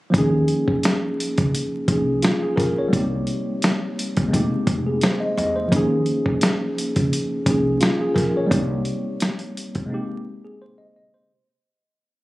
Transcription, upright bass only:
0.14 D#2
1.38 C#2
1.88 C2
2.57 A#1
2.93 C2
4.17 C2
4.33 F1
4.52 muted upright bass stroke
4.67 F1
5.37 E2
5.72 D#2
6.96 C#2
7.46 C2
8.16 A#1
8.51 C2
9.75 C2

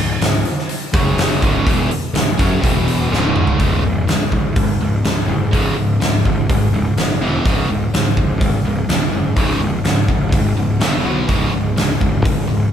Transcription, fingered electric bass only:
Already playing: C#1
0.21 C#1
0.94 F#1
1.43 C#1
1.66 E1
2.13 C#1
2.39 F#1
2.63 E1
3.11 C#1
3.60 C#1
3.83 C#1
4.07 C#1
4.32 C#1
4.56 G#1
4.81 C#1
5.05 C#1
5.29 F#1
5.53 C#1
5.77 C#1
6.01 C#1
6.25 C#1
6.50 G#1
6.72 C#1
6.96 F#1
7.21 E1
7.46 C#1
7.68 C#1
7.92 C#1
8.17 C#1
8.41 G#1
8.63 C#1
8.88 C#1
9.11 F#1
9.37 C#1
9.60 C#1
9.83 C#1
10.08 C#1
10.32 G#1
10.57 C#1
10.81 E1
11.05 B1
11.29 C#1
11.53 C#1
11.76 C#1
12.01 C#1
12.25 G#1
12.50 C#1

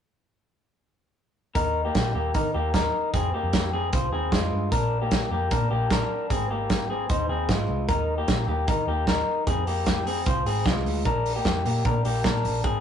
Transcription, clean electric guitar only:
1.55 D#4 A#4
1.85 A#3 G4
2.15 A#3 G4
2.34 D#4 A#4
2.54 A#3 G4
2.74 D#4 A#4
3.14 C4 G#4
3.34 A#3 G4
3.73 C4 G#4
3.93 F4 C5
4.13 C4 G#4
4.32 G#3 F4
4.72 D4 A#4
5.02 A#3 G4
5.32 A#3 G4
5.51 D4 A#4
5.71 A#3 G4
5.91 D4 A#4
6.31 C4 G#4
6.51 A#3 G4
6.90 C4 G#4
7.09 D#4 C5
7.29 C4 G#4
7.49 G#3 F4
7.89 D#4 A#4
8.18 A#3 G4
8.48 A#3 G4
8.68 D#4 A#4
8.88 A#3 G4
9.08 D#4 A#4
9.47 C4 G#4
9.67 A#3 G4
10.07 C4 G#4
10.26 F4 C5
10.46 C4 G#4
10.66 G#3 F4
11.06 D4 A#4
11.36 A#3 G4
11.66 A#3 G4
11.86 D4 A#4
12.05 A#3 G4
12.25 D4 A#4
12.64 C4 G#4

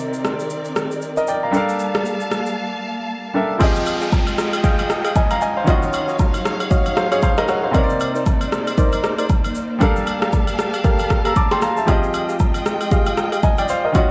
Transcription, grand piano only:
Already playing: C3 C4 D#4 A#4 D5
1.17 A#4 D#5
1.28 D5 G5
1.43 F5 A#5
1.51 G3 D4 A4
1.55 A#4 F5
3.34 G3 D4 A4 A#4 E5
3.58 F3 C4 G4
3.62 G#4 D#5
5.16 D#5 G#5
5.31 F5 A#5
5.42 D#5 G#5
5.57 C5 F5
5.64 D#3 C#4 F4
5.69 F#4 D#5
6.97 C5 F5
7.12 G#4 C#5
7.22 C5 F5
7.38 A#4 D#5
7.48 C#5 F#5
7.63 C5 F5
7.71 C3 C4 D#4
7.76 A#4 C#5
7.84 D5
9.79 G3 D4 A4
9.83 A#4 F5
11.26 A#5 E6
11.37 A5 D6
11.51 G5 C6
11.62 F5 A#5
11.77 E5 A5
11.85 F3 C4 G4
11.90 G#4 D#5
13.43 D#5 G#5
13.58 D5 G5
13.69 C5 F5
13.85 A#4 D#5
13.92 D#3 C#4 F4
13.97 F#4 D#5

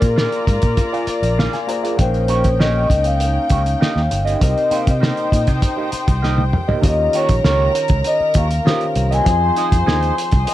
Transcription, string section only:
Already playing: F4 D5 A#5
1.99 C#4 D#4 G5
4.42 D#4 C5 G5
6.84 A#4 A#5
9.26 C5 C6
10.47 D#5 D#6

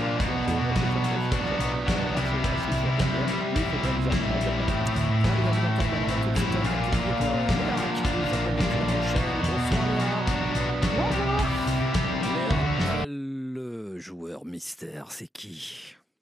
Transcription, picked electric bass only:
Already playing: A#2
0.20 B1
0.47 E2
0.62 B2
1.59 B1
2.01 B1
2.16 C2
2.72 C2
2.86 C3
3.84 C2
4.26 A#1
4.68 A1
4.95 D2
5.09 A2
6.07 A1
6.49 A1
6.63 A#1
7.20 A#1
7.34 A#2
8.32 A#1
8.73 A#1
9.16 B1
9.43 E2
9.56 B2
10.55 B1
10.96 B1
11.10 C2
11.67 C2
11.81 C3
12.51 D2
12.79 F#1

